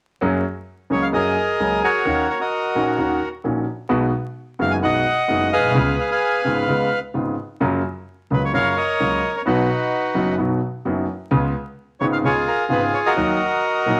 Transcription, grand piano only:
0.21 0.41 F#2 medium
0.21 0.41 F#3 medium
0.21 0.41 A#3 soft
0.21 0.41 C#4 medium
0.21 0.42 G#4 medium
0.90 1.10 C#2 soft
0.90 1.10 C#3 soft
0.90 1.10 F#3 soft
0.90 1.10 A#3 soft
0.90 1.10 C#4 soft
0.90 1.10 G#4 soft
1.13 1.33 F#2 soft
1.13 1.33 F#3 soft
1.13 1.33 A#3 soft
1.13 1.33 C#4 soft
1.13 1.33 G#4 soft
1.60 1.79 C#2 soft
1.60 1.79 C#3 soft
1.60 1.79 F#3 soft
1.60 1.79 A#3 soft
1.60 1.79 C#4 soft
1.60 1.80 G#4 soft
2.05 2.25 D#2 medium
2.05 2.25 D#3 medium
2.05 2.25 A#3 medium
2.05 2.25 C#4 medium
2.05 2.26 F#4 medium
2.75 2.95 A#1 soft
2.75 2.95 A#2 soft
2.75 2.95 D#3 soft
2.75 2.95 A#3 soft
2.75 2.95 C#4 soft
2.75 2.95 F#4 soft
2.98 3.17 D#2 soft
2.98 3.18 D#3 medium
2.98 3.17 A#3 soft
2.98 3.18 C#4 soft
2.98 3.18 F#4 soft
3.44 3.64 A#1 soft
3.44 3.64 A#2 soft
3.44 3.63 D#3 soft
3.44 3.64 A#3 soft
3.44 3.64 C#4 soft
3.44 3.64 F#4 soft
3.89 4.09 B1 medium
3.89 4.09 B2 medium
3.89 4.09 D#3 medium
3.89 4.09 G#3 medium
3.89 4.09 B3 medium
3.89 4.09 F#4 medium
4.59 4.79 F#1 medium
4.59 4.79 F#2 medium
4.59 4.79 D#3 soft
4.59 4.79 G#3 soft
4.59 4.79 B3 soft
4.59 4.79 F#4 soft
4.82 5.02 B1 soft
4.82 5.02 B2 soft
4.82 5.02 D#3 soft
4.82 5.02 G#3 soft
4.82 5.02 B3 soft
4.82 5.02 F#4 soft
5.28 5.48 F#1 soft
5.28 5.48 F#2 soft
5.28 5.48 D#3 soft
5.28 5.48 G#3 soft
5.28 5.48 B3 soft
5.28 5.48 F#4 soft
5.58 5.64 A#1 soft
5.64 5.70 B1 medium
5.69 5.75 C2 medium
5.74 5.94 C#2 medium
5.74 5.94 C#3 medium
5.74 5.94 G#3 medium
5.74 5.94 B3 medium
5.74 5.94 F4 medium
6.44 6.64 G#1 medium
6.44 6.64 G#2 soft
6.44 6.64 C#3 soft
6.44 6.64 G#3 soft
6.44 6.64 B3 soft
6.44 6.64 F4 soft
6.68 6.88 C#2 soft
6.68 6.88 C#3 soft
6.68 6.87 G#3 soft
6.68 6.88 B3 soft
6.68 6.88 F4 soft
7.14 7.34 G#1 soft
7.14 7.34 G#2 soft
7.14 7.34 C#3 soft
7.14 7.34 G#3 soft
7.14 7.34 B3 soft
7.14 7.34 F4 soft
7.60 7.80 F#2 medium
7.60 7.80 C#3 medium
7.60 7.80 F#3 medium
7.60 7.80 A#3 medium
7.60 7.80 F4 medium
8.31 8.50 C#2 soft
8.31 8.50 C#3 soft
8.31 8.50 F#3 soft
8.31 8.50 A#3 soft
8.31 8.50 F4 soft
8.53 8.73 F#2 soft
8.53 8.73 C#3 soft
8.53 8.73 F#3 soft
8.53 8.73 A#3 soft
8.53 8.74 F4 soft
9.00 9.20 C#2 soft
9.00 9.20 C#3 soft
9.00 9.19 F#3 soft
9.00 9.20 A#3 soft
9.00 9.20 F4 soft
9.46 9.66 B1 medium
9.46 9.66 B2 medium
9.46 9.65 D#3 medium
9.46 9.65 F#3 medium
9.46 9.66 B3 medium
9.46 9.66 F#4 medium
10.14 10.34 F#1 medium
10.14 10.35 F#2 medium
10.14 10.34 D#3 soft
10.14 10.34 F#3 soft
10.14 10.35 B3 soft
10.14 10.35 F#4 soft
10.38 10.58 B1 soft
10.38 10.58 B2 soft
10.38 10.58 D#3 soft
10.38 10.58 F#3 soft
10.38 10.58 B3 soft
10.38 10.58 F#4 soft
10.85 11.05 F#1 soft
10.85 11.05 F#2 soft
10.85 11.04 D#3 soft
10.85 11.04 F#3 soft
10.85 11.05 B3 soft
10.85 11.04 F#4 soft
11.31 11.50 C#2 medium
11.31 11.51 C#3 medium
11.31 11.51 G#3 medium
11.31 11.51 B3 medium
11.31 11.51 F4 medium
12.01 12.20 G#1 medium
12.01 12.20 G#2 medium
12.01 12.20 C#3 soft
12.01 12.20 G#3 soft
12.01 12.20 B3 soft
12.01 12.21 F4 soft
12.23 12.43 C#2 medium
12.23 12.43 C#3 soft
12.23 12.43 G#3 soft
12.23 12.43 B3 soft
12.23 12.43 F4 soft
12.69 12.89 G#1 soft
12.69 12.89 G#2 soft
12.69 12.89 C#3 soft
12.69 12.89 G#3 soft
12.69 12.89 B3 soft
12.69 12.89 F4 soft
13.16 13.36 D#2 medium
13.16 13.36 D#3 medium
13.16 13.36 F#3 medium
13.16 13.36 A#3 medium
13.16 13.36 F#4 medium
13.86 14.00 A#1 soft
13.86 14.00 A#2 soft
13.86 14.00 D#3 soft
13.86 14.00 F#3 soft
13.86 14.00 A#3 soft
13.86 14.00 F#4 soft

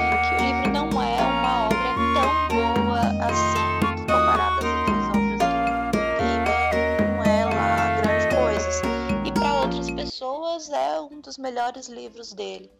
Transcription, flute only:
0.00 0.92 F#5 loud
1.19 1.67 A#5 medium
1.71 1.99 C6 loud
1.97 2.26 C#6 loud
2.24 2.50 C6 loud
2.50 2.99 A#5 medium
3.30 3.79 C6 medium
3.83 3.89 C#6 medium
4.10 4.38 D#6 loud
4.36 4.62 C#6 medium
4.63 5.11 C6 medium
5.42 5.90 F5 medium
5.94 6.21 D#5 medium
6.20 6.46 F5 medium
6.45 6.73 F#5 loud
6.72 7.25 D#5 medium
7.45 7.53 F#5 medium
7.52 8.04 F5 loud
8.07 8.34 D#5 medium
8.33 9.37 C#5 medium

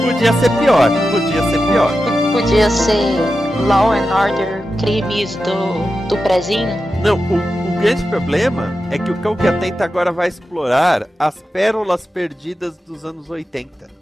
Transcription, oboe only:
0.57 0.70 D5 medium
0.95 1.08 D5 medium
1.68 1.81 D5 medium
2.06 2.19 D5 medium
2.78 2.92 C5 medium
3.17 3.30 C5 medium
3.90 4.04 C5 medium
4.29 4.42 C5 medium
5.01 5.15 C5 medium
5.40 5.53 C5 soft
6.13 6.27 A#4 soft
6.53 6.67 A#4 soft
7.34 7.49 A4 soft
7.76 7.90 A4 soft
8.56 8.72 A4 soft
8.99 9.14 A4 soft
9.39 9.55 A4 medium

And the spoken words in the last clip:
Podia ser pior, podia ser pior. P- podia ser Law and Order crimes do, do prezinho? Não, o, o grande problema é que o Cão que Atenta agora vai explorar as pérolas perdidas dos anos 80.